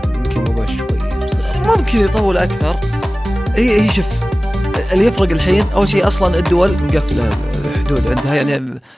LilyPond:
<<
  \new Staff \with { instrumentName = "Supersaw synth" } { \time 4/4 \key g \minor \tempo 4 = 140 ees''16 g'16 g'16 c''16 g'16 g'16 r16 g'16 g'16 ees''16 g'16 g'16 g'16 g''16 g'16 g'16 | g''16 g'16 g'16 d''16 g'16 g'16 r16 g'16 g'16 g''16 g'16 g'16 g'16 a''16 g'16 g'16 | g''16 g'16 g'16 d''16 g'16 g'16 r16 g'16 g'16 g''16 g'16 g'16 g'16 a''16 g'16 g'16 | d''16 d'16 d'16 a'16 d'16 d'16 r16 d'16 d'16 d''16 d'16 d'16 d'16 d''16 d'16 d'16 |
d''16 d'16 d'16 a'16 d'16 d'16 r16 d'16 d'16 d''16 d'16 d'16 d'16 g''16 d'16 d'16 | }
  \new Staff \with { instrumentName = "Synth arpeggio sound" } { \time 4/4 \key g \minor c'16 c''16 g'16 ees'16 g'16 ees''16 c'16 c''16 g'16 g16 c'16 ees''16 g16 g''16 c''16 g16 | g16 d'16 g'16 d'16 bes'16 d''16 g16 bes'16 g16 d''16 g'16 d'16 g'16 d''16 g16 bes'16 | bes16 bes'16 g'16 d'16 g'16 d''16 bes16 bes'16 g'16 g16 g16 d'16 g'16 d''16 bes16 d'16 | g16 d'16 g'16 d'16 a'16 d''16 g16 a'16 g16 d''16 g'16 d'16 g'16 d''16 g16 a'16 |
a16 a'16 g'16 d'16 g'16 d''16 a16 a'16 g'16 g16 g16 d'16 g'16 d''16 a16 d'16 | }
  \new Staff \with { instrumentName = "Analog synth bass" } { \clef bass \time 4/4 \key g \minor r8 c,16 c,8 r16 c,8 r8 c,8 r8 c,8 | r8 bes,,16 bes,,8 r16 bes,,8 r8 bes,,8 r8 bes,,8 | r8 bes,,16 bes,,8 r16 bes,,8 r8 bes,,8 r8 bes,,8 | r8 d,16 d,8 r16 d,8 r8 d,8 r8 d,8 |
r8 d,16 d,8 r16 d,8 r8 c,8 r4 | }
  \new DrumStaff \with { instrumentName = "Drums" } \drummode { \time 4/4 <hh bd>16 hh16 hh16 hh16 <hh bd>16 hh16 hh16 hh16 <hh bd>16 hh16 hh16 hh16 <hh bd>16 hh16 hh16 hh16 | <hh bd>16 hh16 hho16 hh16 <hc hh bd>16 hh16 hho16 hh16 <hh bd>16 hh16 hho16 hh16 <hc hho bd>16 hh16 hho16 hh16 | <hh bd>16 hh16 hho16 hh16 <hc hh bd>16 hh16 hho16 hh16 <hh bd>16 hho16 hho16 hh16 <hc hh bd>16 hh16 hho16 hh16 | <hh bd>16 hh16 hho16 hh16 <hc hh bd>16 hh16 hho16 hh16 <hh bd>16 hh16 hho16 hh16 <hc hho bd>16 hh16 hho16 hh16 |
<hh bd>16 hh16 hho16 hh16 <hc hh bd>16 hh16 hho16 hh16 <hh bd>16 hho16 <hho bd>16 hh16 <hc hh>16 hh16 hho16 hh16 | }
>>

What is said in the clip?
يمكن الموضوع شوي أطول. ممكن يطول أكثر. هي هي شوف اللي يفرق الحين أول شيء أصلا الدول مقفلة الحدود عندها يعني